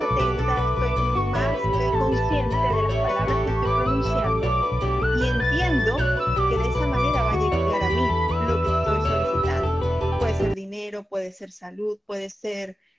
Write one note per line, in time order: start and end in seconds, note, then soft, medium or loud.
0.00 0.19 A3 medium
0.00 0.20 D4 medium
0.00 1.31 F#4 medium
0.00 0.20 F#4 medium
0.00 0.38 A4 medium
0.00 0.19 B4 medium
0.00 0.77 D6 loud
0.10 0.18 B1 medium
0.18 0.35 B1 loud
0.18 0.38 B2 medium
0.18 0.39 F#3 medium
0.18 0.39 A3 medium
0.18 0.39 D4 medium
0.18 0.38 F#4 medium
0.18 0.38 G4 medium
0.18 1.97 B4 loud
0.18 0.37 B4 medium
0.38 0.54 B1 loud
0.38 0.55 A3 medium
0.38 0.56 D4 medium
0.38 0.57 F#4 medium
0.38 0.57 A4 medium
0.38 2.29 A4 medium
0.38 0.57 B4 medium
0.56 0.73 B1 loud
0.56 0.76 A3 medium
0.56 0.77 D4 medium
0.56 0.76 F#4 medium
0.56 0.75 B4 loud
0.56 0.75 B4 medium
0.76 0.93 B1 loud
0.76 0.96 A3 medium
0.76 0.96 D4 soft
0.76 0.96 F#4 medium
0.76 0.96 B4 medium
0.76 1.13 B4 medium
0.76 1.18 D6 loud
0.96 1.12 B1 loud
0.96 1.15 B2 medium
0.96 1.16 F#3 medium
0.96 1.16 A3 medium
0.96 1.15 D4 medium
0.96 1.14 F#4 medium
0.96 1.14 B4 medium
1.15 1.31 G1 medium
1.15 1.35 A3 soft
1.15 1.35 D4 soft
1.15 1.35 F#4 medium
1.15 1.34 B4 medium
1.15 1.35 C#6 medium
1.35 1.51 A1 loud
1.35 1.54 A2 medium
1.35 1.54 E3 medium
1.35 1.54 G3 medium
1.35 1.54 C#4 medium
1.35 4.39 G4 medium
1.35 1.52 G4 medium
1.35 4.39 A4 medium
1.35 1.54 C#5 loud
1.35 4.40 C#5 medium
1.35 4.39 E5 medium
1.35 1.96 B5 loud
1.53 1.72 G3 soft
1.53 1.73 C#4 medium
1.53 1.73 G4 medium
1.53 1.73 B4 medium
1.64 1.72 A1 loud
1.73 1.90 A1 loud
1.73 1.92 A2 medium
1.73 1.93 E3 medium
1.73 1.93 G3 medium
1.73 1.92 C#4 medium
1.73 1.92 G4 medium
1.73 1.91 G4 medium
1.92 2.09 A1 loud
1.92 2.11 G3 soft
1.92 2.12 C#4 soft
1.92 2.11 G4 medium
1.92 2.12 A4 medium
1.92 2.54 A5 loud
2.11 2.27 A1 loud
2.11 2.31 E3 medium
2.11 2.31 G3 medium
2.11 2.30 C#4 medium
2.11 2.28 G4 medium
2.11 2.31 B4 medium
2.29 2.47 A1 loud
2.29 2.50 G3 soft
2.29 2.50 C#4 medium
2.29 2.49 G4 soft
2.29 2.68 B4 medium
2.50 2.67 A1 medium
2.50 2.70 A2 medium
2.50 2.70 E3 medium
2.50 2.70 G3 medium
2.50 2.70 C#4 medium
2.50 2.69 G4 medium
2.50 2.74 B5 loud
2.70 2.90 G1 medium
2.70 2.89 G3 soft
2.70 2.90 C#4 medium
2.70 2.89 G4 medium
2.70 2.89 A4 medium
2.70 3.67 C#6 loud
2.89 3.05 A1 loud
2.89 3.08 A2 medium
2.89 3.09 E3 loud
2.89 3.09 G3 medium
2.89 3.09 C#4 medium
2.89 3.08 G4 medium
2.89 3.07 C#5 loud
3.08 3.28 G3 medium
3.08 3.28 G4 medium
3.08 3.27 B4 medium
3.08 4.87 B4 loud
3.19 3.27 A1 loud
3.27 3.44 A1 medium
3.27 3.47 A2 medium
3.27 3.48 E3 medium
3.27 3.48 G3 medium
3.27 3.47 C#4 medium
3.27 3.47 G4 medium
3.27 3.46 G4 medium
3.27 5.18 A4 loud
3.47 3.63 A1 loud
3.47 3.65 G3 soft
3.47 3.66 C#4 medium
3.47 3.66 G4 medium
3.47 5.51 G4 medium
3.47 3.66 A4 medium
3.65 3.82 A1 medium
3.65 3.85 E3 medium
3.65 3.86 G3 medium
3.65 3.85 C#4 medium
3.65 3.84 G4 medium
3.65 3.84 B4 loud
3.65 3.88 D6 loud
3.85 4.02 A1 loud
3.85 4.04 G3 soft
3.85 4.05 C#4 soft
3.85 4.04 G4 soft
3.85 4.22 B4 medium
3.85 4.04 E6 loud
4.04 4.21 A1 loud
4.04 4.24 A2 medium
4.04 4.24 E3 medium
4.04 4.24 G3 medium
4.04 4.23 C#4 medium
4.04 4.22 G4 medium
4.04 4.23 E6 loud
4.24 4.40 A1 medium
4.24 4.43 G3 soft
4.24 4.44 C#4 medium
4.24 4.43 G4 medium
4.24 4.43 A4 medium
4.24 5.04 D6 medium
4.42 4.59 B1 loud
4.42 4.62 B2 medium
4.42 4.62 F#3 medium
4.42 4.63 A3 medium
4.42 4.63 D4 medium
4.42 7.47 F#4 medium
4.42 4.61 F#4 medium
4.42 7.47 A4 medium
4.42 7.47 B4 medium
4.42 4.62 C#5 loud
4.42 7.47 D5 medium
4.63 4.80 A3 medium
4.63 4.81 D4 medium
4.63 4.81 F#4 medium
4.63 4.82 B4 medium
4.72 4.80 B1 medium
4.81 4.98 B1 loud
4.81 5.00 B2 medium
4.81 5.01 F#3 medium
4.81 5.01 A3 medium
4.81 5.00 D4 medium
4.81 4.98 F#4 loud
4.81 5.01 G4 medium
5.00 5.17 B1 loud
5.00 5.19 A3 soft
5.00 5.20 D4 soft
5.00 5.20 F#4 medium
5.00 5.21 A4 medium
5.00 5.24 F#6 loud
5.19 5.37 B1 loud
5.19 5.39 F#3 medium
5.19 5.39 A3 medium
5.19 5.40 D4 medium
5.19 5.38 F#4 medium
5.19 5.39 B4 medium
5.19 5.40 G6 loud
5.39 5.56 B1 loud
5.39 5.59 A3 soft
5.39 5.59 D4 soft
5.39 5.58 F#4 soft
5.39 5.78 B4 medium
5.39 6.00 A6 loud
5.59 5.79 B1 loud
5.59 5.78 B2 medium
5.59 5.79 F#3 medium
5.59 5.79 A3 medium
5.59 5.79 D4 medium
5.59 5.78 F#4 medium
5.78 5.94 A1 medium
5.78 5.98 A3 soft
5.78 5.98 D4 medium
5.78 5.98 F#4 medium
5.78 5.97 A4 medium
5.98 6.13 B1 loud
5.98 6.17 B2 medium
5.98 6.17 F#3 medium
5.98 6.17 A3 medium
5.98 6.17 D4 loud
5.98 6.16 F#4 medium
5.98 6.17 C#5 loud
5.98 6.17 F#6 loud
6.17 6.36 A3 medium
6.17 6.36 D4 medium
6.17 6.36 F#4 medium
6.17 6.36 B4 medium
6.17 6.39 E6 loud
6.27 6.34 B1 medium
6.36 6.52 B1 loud
6.36 6.55 B2 medium
6.36 6.56 F#3 medium
6.36 6.56 A3 medium
6.36 6.56 D4 medium
6.36 6.55 F#4 medium
6.36 6.55 G4 medium
6.36 6.56 D6 loud
6.56 6.71 B1 loud
6.56 6.75 A3 soft
6.56 6.76 D4 medium
6.56 6.75 F#4 medium
6.56 6.75 A4 medium
6.56 6.92 D6 loud
6.75 6.91 B1 medium
6.75 6.94 F#3 medium
6.75 6.95 A3 medium
6.75 6.94 D4 medium
6.75 6.92 F#4 medium
6.75 6.93 B4 loud
6.93 7.10 B1 loud
6.93 7.13 A3 soft
6.93 7.13 D4 medium
6.93 7.13 F#4 medium
6.93 7.30 B4 medium
6.93 7.31 D6 loud
7.13 7.29 B1 loud
7.13 7.32 B2 medium
7.13 7.33 F#3 medium
7.13 7.33 A3 medium
7.13 7.33 D4 medium
7.13 7.32 F#4 medium
7.33 7.48 D2 medium
7.33 7.52 A3 medium
7.33 7.52 D4 medium
7.33 7.52 F#4 medium
7.33 7.69 C#6 medium
7.51 7.68 E2 loud
7.51 7.71 E3 medium
7.51 7.71 B3 medium
7.51 7.70 D4 medium
7.51 10.36 E4 medium
7.51 10.36 G4 medium
7.51 7.69 G4 medium
7.51 10.36 B4 medium
7.51 7.71 C#5 loud
7.51 10.36 D5 medium
7.70 7.89 B3 soft
7.70 7.90 D4 medium
7.70 7.90 G4 medium
7.70 7.90 B4 medium
7.70 8.32 B5 loud
7.81 7.89 E2 loud
7.89 8.07 E2 loud
7.89 8.09 E3 medium
7.89 8.09 B3 medium
7.89 8.10 D4 medium
7.89 8.09 G4 medium
7.89 8.08 G4 medium
8.09 8.25 E2 loud
8.09 8.28 B3 soft
8.09 8.29 D4 soft
8.09 8.28 G4 medium
8.09 8.28 A4 medium
8.28 8.45 E2 loud
8.28 8.47 E3 medium
8.28 8.48 B3 medium
8.28 8.48 D4 medium
8.28 8.47 G4 medium
8.28 8.47 B4 loud
8.28 10.22 E6 loud
8.48 8.64 E2 loud
8.48 8.66 B3 soft
8.48 8.67 D4 medium
8.48 8.67 G4 medium
8.48 8.84 B4 medium
8.66 8.83 E2 loud
8.66 8.86 E3 medium
8.66 8.86 B3 medium
8.66 8.86 D4 medium
8.66 8.84 G4 medium
8.85 9.07 D2 medium
8.85 9.05 B3 soft
8.85 9.05 D4 medium
8.85 9.05 G4 medium
8.85 9.05 A4 medium
9.05 9.21 E1 loud
9.05 9.24 E3 loud
9.05 9.25 B3 medium
9.05 9.24 D4 loud
9.05 9.23 G4 loud
9.05 9.24 C#5 loud
9.24 9.43 B3 medium
9.24 9.44 D4 medium
9.24 9.43 G4 medium
9.24 9.44 B4 medium
9.35 9.42 E1 medium
9.43 9.60 E1 loud
9.43 9.63 E3 medium
9.43 9.63 B3 medium
9.43 9.63 D4 medium
9.43 9.63 G4 medium
9.43 9.62 G4 loud
9.63 9.79 E1 loud
9.63 9.82 B3 medium
9.63 9.83 D4 medium
9.63 9.82 G4 medium
9.63 9.81 A4 medium
9.81 9.98 E1 loud
9.81 10.02 E3 medium
9.81 10.02 B3 medium
9.81 10.01 D4 medium
9.81 10.00 B4 loud
9.86 9.99 G4 medium
10.01 10.17 E1 medium
10.01 10.19 B3 medium
10.01 10.20 D4 medium
10.01 10.20 G4 medium
10.01 10.37 B4 medium
10.01 10.10 A5 medium
10.12 10.20 G5 medium
10.20 10.36 E1 loud
10.20 10.39 E3 medium
10.20 10.40 B3 medium
10.20 10.39 D4 loud
10.20 10.38 G4 loud
10.20 10.39 G5 medium
10.39 10.54 A1 loud
10.39 10.54 B3 medium
10.39 10.54 D4 medium
10.39 10.54 E4 medium
10.39 10.54 G4 medium
10.39 10.54 B4 medium
10.39 10.54 D5 medium
10.39 10.54 E5 medium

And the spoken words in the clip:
atenta, estoy más eh, consciente de las palabras que estoy pronunciando y entiendo que de esa manera va a llegar a mí lo que estoy solicitando. Puede ser dinero, puede ser salud, puede ser